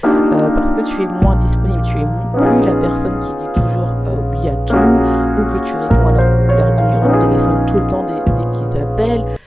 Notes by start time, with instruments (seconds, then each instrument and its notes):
0.03 grand piano A#3 D4 D#4 F4 G4
1.22 upright bass A#1
2.34 grand piano B3 C#4
2.40 grand piano D#4 F4
2.45 grand piano G#4
3.57 upright bass A#1
4.70 grand piano A#3 C#4 F4 F#4
4.76 grand piano G#4
5.90 upright bass A#1, grand piano A#4
6.18 grand piano C5
6.49 grand piano C#5
6.78 grand piano F5
7.02 grand piano B3 C#4
7.08 grand piano D#4 F4
7.13 grand piano G#4
8.26 upright bass A#1